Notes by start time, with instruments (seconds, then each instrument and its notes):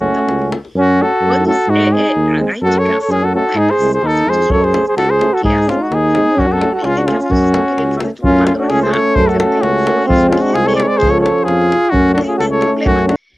Already playing: euphonium A3, flugelhorn C#4, french horn C#4, cornet F#4
0.19 davul high
0.28 tuba C#2, davul high
0.42 davul high
0.52 davul high
0.65 davul high
0.75 tuba F#2, flugelhorn C#4, cornet F#4
0.99 euphonium A3, french horn C#4, flugelhorn F#4, cornet A4
1.21 tuba F#2
1.44 euphonium A3, french horn C#4, flugelhorn F#4, cornet A4
1.68 tuba G#2, flugelhorn D#4, cornet F#4
1.91 euphonium G#3, french horn C4, flugelhorn D#4, cornet G#4
2.15 tuba D#2
2.39 euphonium G#3, french horn C4
2.62 tuba F#2, flugelhorn F#4, cornet A4
2.78 flugelhorn A4, cornet C#5
2.85 euphonium A3, french horn C#4
3.01 flugelhorn A4, cornet C#5
3.08 tuba F#2, flugelhorn C#4, cornet G#4
3.24 flugelhorn F#4, cornet A4
3.33 euphonium A3, french horn C#4, flugelhorn F#4, cornet A4
3.55 tuba G#2, flugelhorn D#4, cornet G#4
3.70 flugelhorn G#4, cornet C5
3.79 tuba C2, euphonium G#3, french horn C4
3.93 flugelhorn G#4, cornet C5
4.02 tuba D#2, flugelhorn D#4, cornet A4
4.25 tuba F2, euphonium G#3, french horn C4, flugelhorn G#4
4.29 cornet C5
4.49 tuba F#2, flugelhorn A4, cornet C#5, davul low
4.63 flugelhorn G#4, cornet C5, davul high
4.73 euphonium A3, french horn C#4, davul high
4.87 flugelhorn G#4, cornet C5
4.97 tuba C#2, flugelhorn F#4, cornet A4, davul high
5.10 flugelhorn G#4, cornet C5
5.20 euphonium A3, french horn C#4, davul high
5.33 flugelhorn F#4, cornet A4
5.43 tuba G#2, flugelhorn D#4, cornet G#4, davul low
5.58 davul high
5.68 euphonium G#3, french horn C4, flugelhorn C#4, cornet F4, davul high
5.80 flugelhorn D#4, cornet F#4
5.89 tuba D#2, flugelhorn D#4, davul high
5.94 cornet G#4
6.12 euphonium G#3, french horn C4, davul high
6.35 tuba F#2, flugelhorn C#4, cornet F#4, davul low
6.47 flugelhorn F#4
6.52 cornet A4, davul high
6.61 euphonium A3, french horn C#4, davul high
6.72 flugelhorn F#4, cornet A4
6.84 tuba C#2, flugelhorn C#4, cornet F4, davul high
6.97 flugelhorn D4, cornet F#4
7.06 euphonium A3, flugelhorn C#4, french horn C#4, cornet F4, davul high
7.20 flugelhorn C#4, cornet F4
7.30 tuba F#2, flugelhorn C#4, cornet F#4, davul low
7.45 davul high
7.53 euphonium A3, french horn C#4, davul high
7.77 tuba C#2, davul high
7.91 davul high
8.00 euphonium A3, french horn C#4, davul high
8.22 tuba F#2, euphonium A3, french horn C#4, flugelhorn C#4, cornet F4, davul low
8.36 davul high
8.46 flugelhorn C#4, cornet F4, davul high
8.59 flugelhorn D4, cornet F#4
8.69 tuba C#2, flugelhorn C#4, cornet G#4, davul high
8.82 flugelhorn G#4, cornet C5
8.91 flugelhorn A4, cornet C#5, davul high
9.15 tuba F#2, flugelhorn A4, cornet C5, davul low
9.27 flugelhorn F#4, cornet A4, davul high
9.38 flugelhorn F#4, cornet A4, davul high
9.60 tuba C#2, flugelhorn C#4, cornet F#4, davul high
9.87 davul high
10.05 tuba F2, euphonium G#3, flugelhorn C4, french horn C4, cornet F4
10.10 davul low
10.23 davul high
10.30 flugelhorn C#4, cornet F4, davul high
10.41 flugelhorn D4, cornet F#4
10.53 tuba C2, flugelhorn F4, cornet G#4, davul high
10.65 flugelhorn A4, cornet C#5
10.75 flugelhorn C5, cornet D5
10.80 flugelhorn A4, cornet C#5, davul high
10.87 flugelhorn C5, cornet D5
10.98 tuba C#2, euphonium F3, french horn C#4, flugelhorn G#4, cornet C5
11.03 davul low
11.10 flugelhorn A4, cornet C#5
11.20 flugelhorn A4, cornet C#5
11.26 davul high
11.38 davul high
11.44 tuba F2, flugelhorn F4, cornet G#4
11.48 davul high
11.62 davul high
11.72 davul high
11.85 davul high
11.89 tuba F#2, flugelhorn C#4, cornet F#4
11.94 euphonium A3, french horn C#4, davul low
12.08 davul high
12.14 flugelhorn D4, cornet F#4, davul high
12.28 flugelhorn F4, cornet G#4
12.37 tuba C#2, flugelhorn F#4, cornet A4, davul high
12.50 flugelhorn A4, cornet C#5
12.62 davul high
12.85 tuba F#2, flugelhorn C#4, cornet F#4, davul low
12.99 davul high
13.07 flugelhorn D4, cornet F#4, davul high